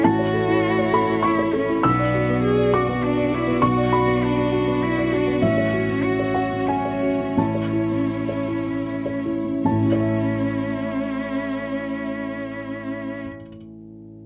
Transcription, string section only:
\new Staff \with { instrumentName = "String section" } { \time 3/4 \key a \major \tempo 4 = 93 << { cis''2. | d''2.~ | d''2. | cis''2.~ |
cis''2. | cis''2.~ | cis''2. | } \\ { <a e'>2. | <fis fis'>2.~ | <fis fis'>2.~ | <fis fis'>2. |
<a e'>2. | <a e'>2.~ | <a e'>2. | } >> }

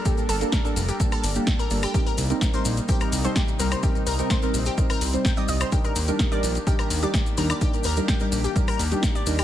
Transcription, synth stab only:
\new Staff \with { instrumentName = "Synth stab" } { \time 4/4 \key c \dorian \tempo 4 = 127 <g bes d' a'>8 r16 <g bes d' a'>8 <g bes d' a'>16 r8 <g bes d' a'>8 r16 <g bes d' g'>16 r8 <g bes d' a'>16 r16 | <g c' ees' bes'>8 r16 <g c' ees' bes'>8 <g c' ees' bes'>16 r8 <g c' ees' bes'>8 r16 <g c' ees' a'>16 r8 <g c' ees' bes'>16 r16 | <g c' ees' bes'>8 r16 <g c' ees' bes'>8 <g c' ees' bes'>16 r8 <g c' ees' bes'>8 r16 <g c' ees' c''>16 r16 <g c' ees' d''>8. | <g d' ees' bes'>8 r16 <g d' ees' bes'>8 <g d' ees' bes'>16 r8 <g d' ees' bes'>8 r16 <g d' ees' g'>16 r8 <g d' ees' bes'>16 r16 |
<g d' ees' bes'>8 r16 <g d' ees' bes'>8 <g d' ees' bes'>16 r8 <g d' ees' bes'>8 r16 <g d' ees' g'>16 r8 <g d' ees' bes'>16 r16 | }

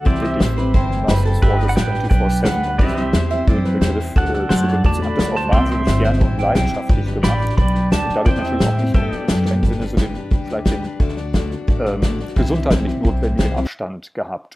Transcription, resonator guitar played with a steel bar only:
\new Staff \with { instrumentName = "Resonator guitar played with a steel bar" } { \time 4/4 \key g \major \tempo 4 = 176 r4. b'8 c''4 b'8 a'8 | g'8. r2. r16 | r4. e''8 d''8 b'8 c''8 r8 | r1 |
r4. c''4 g''8 g''4~ | g''8. r2. r16 | r1 | r1 |
r1 | r1 | }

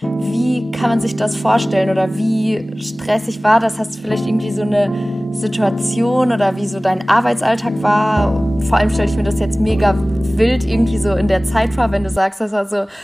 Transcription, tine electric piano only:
\new Staff \with { instrumentName = "Tine electric piano" } { \time 4/4 \key c \major \tempo 4 = 59 <d g a c' e'>8. <d g a c' g'>8. <d g a c' e'>4.~ <d g a c' e'>16 r8. | <cis g a bis eis'>8. <cis g a bis eis'>8. <cis g a bis eis'>4.~ <cis g a bis eis'>16 r16 <d g a c' e'>8 | <d g a c' e'>8. <d g a c' e'>8. <d g a c' fis' g'>4 <d g a c' e'>4. | }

